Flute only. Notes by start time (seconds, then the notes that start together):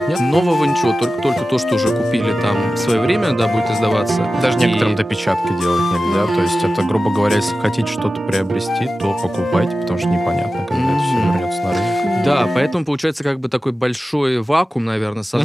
Already playing: D#5
0.15 G5
0.33 F5
0.51 A5
0.84 G5
1.03 D#5
1.19 F5
1.38 D5
1.55 D#5
1.72 C5
1.90 D5
2.23 A#4
2.90 F5
3.24 D5
3.41 F5
3.92 D5
4.10 F5
5.27 A5
5.60 D6
5.95 C6
6.28 A5
6.96 A#5
8.67 G5
8.86 F5
9.01 A5
9.18 A#5
9.27 D5
9.34 C5
9.67 D#5
10.02 F5
10.52 G5
10.69 A5
11.38 F5
12.41 D#5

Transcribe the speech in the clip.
Нет. Нового ничего, только, только то, что уже купили там в свое время, да, будет издаваться. Даже некоторым И- допечатки делать нельзя. То есть это, грубо говоря, если хотите что-то приобрести, то покупайте, потому что непонятно, когда это все вернется на рынок. Да, поэтому получается как бы такой большой вакуум, наверное,